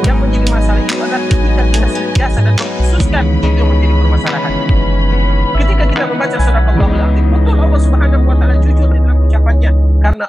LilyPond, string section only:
\new Staff \with { instrumentName = "String section" } { \time 4/4 \key cis \minor \tempo 4 = 71 <fis' b' dis'' gis''>2.~ <fis' b' dis'' gis''>8 <cis' b' cis'' b''>8~ | <cis' b' cis'' b''>1 | <e b gis' cis'' dis''>1 | }